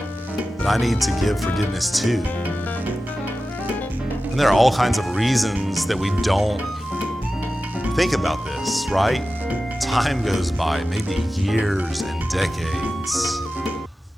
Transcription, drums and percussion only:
0.18 high bongo soft
0.18 high conga soft
0.38 high bongo medium
0.38 high conga medium
0.38 high timbale medium
0.38 low timbale medium
0.38 short guiro medium
0.38 claves medium
0.59 high bongo soft
0.59 high conga soft
0.59 short guiro medium
0.80 high bongo medium
0.80 high conga soft
0.80 high timbale medium
0.80 long guiro medium
1.00 high conga soft
1.00 high timbale medium
1.00 claves medium
1.21 high bongo medium
1.21 low bongo medium
1.21 high conga medium
1.21 low timbale medium
1.21 short guiro medium
1.42 high bongo soft
1.42 high conga medium
1.42 high timbale medium
1.42 short guiro medium
1.62 high bongo medium
1.62 high conga soft
1.62 high timbale medium
1.62 long guiro medium
1.62 claves medium
1.84 high conga soft
2.04 high bongo medium
2.04 high conga loud
2.04 high timbale medium
2.04 low timbale medium
2.04 short guiro medium
2.24 high conga soft
2.24 high timbale medium
2.24 short guiro medium
2.45 high bongo medium
2.45 high conga soft
2.45 low conga medium
2.45 high timbale loud
2.45 long guiro medium
2.45 claves medium
2.66 high conga soft
2.86 high bongo medium
2.86 low bongo medium
2.86 high conga soft
2.86 high timbale medium
2.86 low timbale medium
2.86 short guiro medium
3.07 high timbale medium
3.07 short guiro medium
3.27 high bongo medium
3.27 high conga soft
3.27 high timbale medium
3.27 long guiro medium
3.27 claves medium
3.49 high bongo soft
3.49 high conga soft
3.69 high bongo medium
3.69 high conga medium
3.69 high timbale medium
3.69 low timbale medium
3.69 short guiro medium
3.69 claves medium
3.90 high bongo soft
3.90 high conga soft
3.90 short guiro medium
4.10 high bongo medium
4.10 high conga soft
4.10 high timbale medium
4.10 long guiro medium
4.24 high timbale medium
4.31 high conga soft
4.31 claves medium
4.52 high bongo medium
4.52 low bongo medium
4.52 high conga medium
4.52 low timbale medium
4.52 short guiro medium
4.73 high bongo soft
4.73 low conga medium
4.73 short guiro medium
4.80 low timbale medium
4.93 high bongo medium
4.93 high conga soft
4.93 high timbale medium
4.93 long guiro medium
4.93 claves medium
5.14 high bongo soft
5.14 high conga soft
5.14 high timbale medium
5.35 high bongo medium
5.35 high conga medium
5.35 short guiro medium
5.56 high bongo soft
5.56 high timbale medium
5.56 short guiro medium
5.76 high bongo medium
5.76 high conga soft
5.76 low conga medium
5.76 high timbale loud
5.76 long guiro medium
5.76 claves medium
5.97 high conga soft
6.18 high bongo soft
6.18 low bongo medium
6.18 high conga medium
6.18 high timbale medium
6.18 short guiro medium
6.38 high timbale medium
6.38 short guiro medium
6.59 high bongo medium
6.59 high conga soft
6.59 high timbale medium
6.59 long guiro medium
6.59 claves medium
6.80 high bongo soft
6.80 high conga soft
7.01 high bongo medium
7.01 high conga medium
7.01 high timbale medium
7.01 short guiro medium
7.01 claves medium
7.22 high bongo soft
7.22 high conga soft
7.22 short guiro medium
7.43 high bongo medium
7.43 high conga soft
7.43 high timbale medium
7.43 long guiro medium
7.63 high conga soft
7.63 high timbale medium
7.63 claves medium
7.84 high bongo soft
7.84 low bongo medium
7.84 high conga medium
7.84 high timbale medium
7.84 short guiro medium
8.05 high conga medium
8.05 short guiro medium
8.25 high bongo medium
8.25 high conga soft
8.25 high timbale medium
8.25 long guiro medium
8.25 claves medium
8.46 high bongo soft
8.46 high conga soft
8.46 high timbale medium
8.67 high bongo medium
8.67 high conga loud
8.67 short guiro medium
8.88 high bongo soft
8.88 high timbale medium
8.88 short guiro medium
9.08 high bongo medium
9.08 high conga soft
9.08 low conga medium
9.08 high timbale medium
9.08 long guiro medium
9.08 claves medium
9.29 high conga soft
9.50 high bongo soft
9.50 low bongo medium
9.50 high conga medium
9.50 high timbale medium
9.50 low timbale medium
9.50 short guiro medium
9.71 high timbale medium
9.71 short guiro medium
9.92 high bongo medium
9.92 high conga soft
9.92 high timbale medium
9.92 long guiro medium
9.92 claves medium
10.13 high bongo soft
10.13 high conga soft
10.33 high bongo medium
10.33 high conga medium
10.33 high timbale medium
10.33 short guiro medium
10.33 claves medium
10.54 high bongo soft
10.54 high conga soft
10.54 short guiro medium
10.75 high bongo medium
10.75 high conga soft
10.75 high timbale medium
10.75 long guiro medium
10.96 high conga soft
10.96 high timbale medium
10.96 claves medium
11.17 high bongo soft
11.17 low bongo medium
11.17 high conga medium
11.17 high timbale medium
11.17 short guiro medium
11.38 high conga medium
11.38 short guiro medium
11.58 high bongo medium
11.58 high conga soft
11.58 high timbale medium
11.58 long guiro medium
11.58 claves medium
11.79 high bongo soft
11.79 high conga soft
11.79 high timbale medium
12.00 high bongo medium
12.00 high conga medium
12.00 short guiro medium
12.21 high bongo soft
12.21 high timbale medium
12.21 short guiro medium
12.41 high bongo medium
12.41 high conga soft
12.41 low conga medium
12.41 high timbale medium
12.41 long guiro medium
12.41 claves medium
12.63 high conga soft
12.63 low conga medium
12.83 high bongo soft
12.83 low bongo medium
12.83 high conga medium
12.83 high timbale medium
12.83 short guiro medium
13.04 high timbale medium
13.04 short guiro medium
13.24 high bongo medium
13.24 high conga soft
13.24 high timbale medium
13.24 long guiro medium
13.24 claves medium
13.45 high bongo soft
13.45 high conga soft
13.66 high bongo medium
13.66 high conga medium
13.66 high timbale medium
13.66 short guiro medium
13.66 claves medium

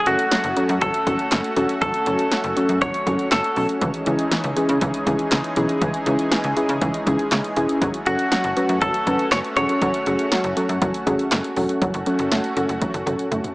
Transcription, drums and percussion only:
0.06 closed hi-hat medium
0.19 closed hi-hat medium
0.31 snare loud
0.31 closed hi-hat medium
0.44 closed hi-hat medium
0.57 closed hi-hat medium
0.69 closed hi-hat medium
0.81 kick loud
0.81 closed hi-hat medium
0.94 closed hi-hat medium
1.07 kick medium
1.07 closed hi-hat medium
1.19 closed hi-hat soft
1.32 snare loud
1.32 clap loud
1.32 closed hi-hat medium
1.44 closed hi-hat soft
1.56 closed hi-hat medium
1.69 closed hi-hat medium
1.82 kick loud
1.82 closed hi-hat medium
1.94 closed hi-hat medium
2.06 closed hi-hat medium
2.19 closed hi-hat medium
2.32 snare loud
2.32 closed hi-hat medium
2.44 closed hi-hat soft
2.57 closed hi-hat medium
2.69 closed hi-hat medium
2.82 kick loud
2.82 closed hi-hat medium
2.94 closed hi-hat medium
3.07 kick medium
3.07 closed hi-hat medium
3.19 closed hi-hat soft
3.32 snare loud
3.32 clap loud
3.32 closed hi-hat medium
3.44 closed hi-hat soft
3.56 open hi-hat medium
3.69 closed hi-hat medium
3.81 kick loud
3.81 closed hi-hat medium
3.94 closed hi-hat medium
4.06 closed hi-hat medium
4.19 closed hi-hat medium
4.31 snare loud
4.31 closed hi-hat medium
4.44 closed hi-hat medium
4.57 closed hi-hat medium
4.69 closed hi-hat medium
4.81 kick medium
4.81 closed hi-hat medium
4.94 closed hi-hat medium
5.07 kick medium
5.07 closed hi-hat medium
5.19 closed hi-hat soft
5.32 snare loud
5.32 clap loud
5.32 closed hi-hat medium
5.44 closed hi-hat soft
5.56 closed hi-hat medium
5.69 closed hi-hat soft
5.82 kick loud
5.82 closed hi-hat medium
5.94 closed hi-hat medium
6.06 closed hi-hat medium
6.19 closed hi-hat medium
6.32 snare loud
6.32 closed hi-hat medium
6.44 closed hi-hat medium
6.57 closed hi-hat medium
6.69 closed hi-hat medium
6.82 kick loud
6.82 closed hi-hat medium
6.94 closed hi-hat medium
7.07 kick medium
7.07 closed hi-hat medium
7.19 closed hi-hat soft
7.32 snare loud
7.32 clap loud
7.32 closed hi-hat medium
7.44 closed hi-hat soft
7.56 closed hi-hat medium
7.69 closed hi-hat medium
7.82 kick loud
7.82 closed hi-hat medium
7.94 closed hi-hat medium
8.06 closed hi-hat medium
8.19 closed hi-hat medium
8.32 snare loud
8.32 closed hi-hat medium
8.44 closed hi-hat medium
8.57 closed hi-hat medium
8.69 closed hi-hat medium
8.82 kick loud
8.82 closed hi-hat medium
8.94 closed hi-hat medium
9.07 kick medium
9.07 closed hi-hat medium
9.19 closed hi-hat soft
9.32 snare loud
9.32 clap loud
9.32 closed hi-hat medium
9.44 closed hi-hat soft
9.56 closed hi-hat medium
9.69 closed hi-hat medium
9.82 kick loud
9.82 closed hi-hat medium
9.94 closed hi-hat medium
10.06 closed hi-hat medium
10.19 closed hi-hat medium
10.32 snare loud
10.32 closed hi-hat medium
10.44 closed hi-hat medium
10.57 closed hi-hat medium
10.69 closed hi-hat medium
10.82 kick loud
10.82 closed hi-hat medium
10.94 closed hi-hat medium
11.07 kick medium
11.07 closed hi-hat medium
11.19 closed hi-hat soft
11.32 snare loud
11.32 clap loud
11.32 closed hi-hat medium
11.44 closed hi-hat soft
11.56 open hi-hat medium
11.69 closed hi-hat medium
11.82 kick loud
11.82 closed hi-hat medium
11.94 closed hi-hat medium
12.06 closed hi-hat medium
12.19 closed hi-hat medium
12.32 snare loud
12.32 closed hi-hat medium
12.44 closed hi-hat soft
12.57 closed hi-hat medium
12.69 closed hi-hat medium
12.82 kick loud
12.82 closed hi-hat medium
12.82 high tom medium
12.94 closed hi-hat medium
13.07 closed hi-hat medium
13.07 mid tom medium
13.19 closed hi-hat soft
13.32 closed hi-hat medium
13.32 mid tom medium
13.44 closed hi-hat soft
13.44 mid tom medium

